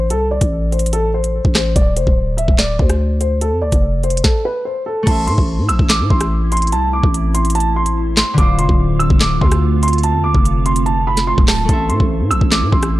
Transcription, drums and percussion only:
0.10 closed hi-hat
0.41 kick, closed hi-hat
0.72 closed hi-hat
0.79 closed hi-hat
0.86 closed hi-hat
0.93 closed hi-hat
1.24 closed hi-hat
1.45 kick
1.55 cross-stick, snare, clap, closed hi-hat
1.76 kick, closed hi-hat
1.97 closed hi-hat
2.07 kick
2.38 closed hi-hat
2.48 kick
2.58 snare, clap, closed hi-hat
2.79 kick
2.89 cross-stick, closed hi-hat
3.21 closed hi-hat
3.41 closed hi-hat
3.72 kick, closed hi-hat
4.03 closed hi-hat
4.10 closed hi-hat
4.17 closed hi-hat
4.24 kick, snare
5.07 kick, closed hi-hat, crash
5.28 closed hi-hat
5.38 kick
5.69 closed hi-hat
5.79 kick
5.90 snare, clap, closed hi-hat
6.10 kick
6.21 cross-stick, closed hi-hat
6.52 closed hi-hat
6.57 closed hi-hat
6.62 closed hi-hat
6.67 closed hi-hat
6.72 closed hi-hat
7.03 kick
7.14 closed hi-hat
7.35 closed hi-hat
7.45 closed hi-hat
7.50 closed hi-hat
7.55 closed hi-hat
7.60 closed hi-hat
7.86 closed hi-hat
8.17 snare, clap, closed hi-hat
8.38 kick, closed hi-hat
8.59 closed hi-hat
8.69 kick
9.00 closed hi-hat
9.10 kick
9.21 snare, clap, closed hi-hat
9.41 kick
9.51 cross-stick, closed hi-hat
9.83 closed hi-hat
9.88 closed hi-hat
9.93 closed hi-hat
9.98 closed hi-hat
10.03 closed hi-hat
10.35 kick
10.45 closed hi-hat
10.66 closed hi-hat
10.76 closed hi-hat
10.86 closed hi-hat
11.17 snare, closed hi-hat
11.38 kick
11.48 cross-stick, snare, clap, open hi-hat
11.69 kick, closed hi-hat
11.90 closed hi-hat
12.00 kick
12.31 closed hi-hat
12.41 kick
12.52 snare, clap, closed hi-hat
12.72 kick
12.83 cross-stick, closed hi-hat

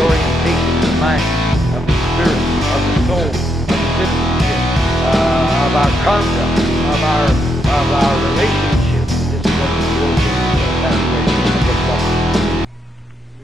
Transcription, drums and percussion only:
0.09 kick, open hi-hat
0.46 open hi-hat
0.82 snare, open hi-hat
1.18 open hi-hat
1.53 kick, open hi-hat
1.89 kick, open hi-hat
2.25 snare, open hi-hat
2.61 open hi-hat
2.96 kick, open hi-hat
3.16 snare
3.33 open hi-hat
3.69 snare, open hi-hat
4.05 open hi-hat
4.40 kick, open hi-hat
4.76 kick, open hi-hat
5.12 snare, open hi-hat
5.48 open hi-hat
5.83 kick, open hi-hat
6.21 open hi-hat
6.56 snare, open hi-hat
6.92 open hi-hat
7.28 kick, open hi-hat
7.64 kick, open hi-hat
8.01 snare, open hi-hat
8.36 open hi-hat
8.72 kick, open hi-hat
9.08 open hi-hat
9.44 snare, open hi-hat
9.81 open hi-hat
10.17 kick, open hi-hat
10.54 kick, open hi-hat
10.90 snare
11.27 snare
11.45 snare
11.62 kick, open hi-hat
11.99 open hi-hat
12.34 snare, open hi-hat

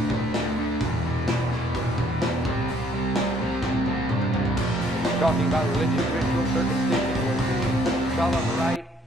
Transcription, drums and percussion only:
0.10 kick
0.34 snare, open hi-hat
0.81 kick, open hi-hat
1.27 snare, open hi-hat
1.52 snare
1.75 kick, open hi-hat
1.98 kick
2.21 snare, open hi-hat
2.45 kick
2.68 open hi-hat
3.15 snare, open hi-hat
3.62 kick, snare
3.86 high tom
4.09 mid tom
4.22 mid tom
4.34 floor tom
4.45 floor tom
4.57 kick, crash
4.81 open hi-hat
5.04 snare, open hi-hat
5.28 kick, open hi-hat
5.51 kick, open hi-hat
5.75 kick, open hi-hat
5.98 snare, open hi-hat
6.21 kick, open hi-hat
6.45 open hi-hat
6.69 open hi-hat
6.92 snare, open hi-hat
7.15 kick, open hi-hat
7.39 kick, open hi-hat
7.62 kick, snare, open hi-hat
7.86 snare, open hi-hat
8.10 open hi-hat
8.33 kick, crash
8.57 open hi-hat

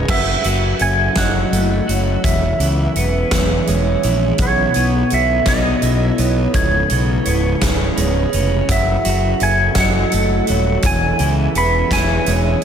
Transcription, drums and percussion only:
0.08 kick, crash
0.44 closed hi-hat
0.79 closed hi-hat
1.16 kick, snare, closed hi-hat
1.53 closed hi-hat
1.89 closed hi-hat
2.24 kick, closed hi-hat
2.60 closed hi-hat
2.96 closed hi-hat
3.31 kick, snare, closed hi-hat
3.67 closed hi-hat
4.03 closed hi-hat
4.38 kick, closed hi-hat
4.74 closed hi-hat
5.10 closed hi-hat
5.46 kick, snare, closed hi-hat
5.82 closed hi-hat
6.18 closed hi-hat
6.54 kick, closed hi-hat
6.90 closed hi-hat
7.25 closed hi-hat
7.62 kick, snare, closed hi-hat
7.97 closed hi-hat
8.33 closed hi-hat
8.69 kick, closed hi-hat
9.05 closed hi-hat
9.40 closed hi-hat
9.75 kick, snare, closed hi-hat
10.12 closed hi-hat
10.47 closed hi-hat
10.82 kick, closed hi-hat
11.19 closed hi-hat
11.55 closed hi-hat
11.91 kick, snare, closed hi-hat
12.26 closed hi-hat

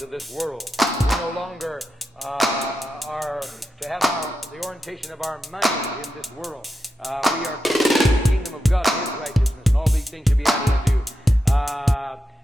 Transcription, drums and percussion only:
0.20 open hi-hat
0.40 closed hi-hat
0.60 closed hi-hat
0.67 closed hi-hat
0.74 closed hi-hat
0.80 clap, closed hi-hat
0.87 closed hi-hat
0.94 closed hi-hat
1.00 kick, closed hi-hat
1.11 clap, closed hi-hat
1.61 closed hi-hat
1.81 closed hi-hat
2.01 closed hi-hat
2.21 closed hi-hat
2.41 clap, closed hi-hat
2.61 closed hi-hat
2.82 closed hi-hat
3.02 closed hi-hat
3.22 closed hi-hat
3.42 open hi-hat
3.62 closed hi-hat
3.82 closed hi-hat
4.03 clap, closed hi-hat
4.23 closed hi-hat
4.43 closed hi-hat
4.63 closed hi-hat
4.83 closed hi-hat
5.03 closed hi-hat
5.23 closed hi-hat
5.44 closed hi-hat
5.64 clap, closed hi-hat
5.84 closed hi-hat
6.04 closed hi-hat
6.24 closed hi-hat
6.44 closed hi-hat
6.64 open hi-hat
6.84 closed hi-hat
7.05 closed hi-hat
7.25 clap, closed hi-hat
7.45 closed hi-hat
7.65 snare, closed hi-hat
7.70 snare
7.75 snare
7.80 snare
7.85 snare, closed hi-hat
7.90 snare
7.95 snare
8.00 snare
8.05 kick, closed hi-hat
8.25 kick, closed hi-hat
8.46 closed hi-hat
8.66 kick, closed hi-hat
8.86 clap, closed hi-hat
9.06 closed hi-hat
9.26 closed hi-hat
9.36 kick
9.46 closed hi-hat
9.66 kick, closed hi-hat
9.86 kick, open hi-hat
10.07 closed hi-hat
10.27 kick, closed hi-hat
10.47 clap, closed hi-hat
10.67 kick, closed hi-hat
10.87 kick, closed hi-hat
11.07 closed hi-hat
11.27 kick, closed hi-hat
11.47 kick, closed hi-hat
11.68 closed hi-hat
11.88 kick, closed hi-hat

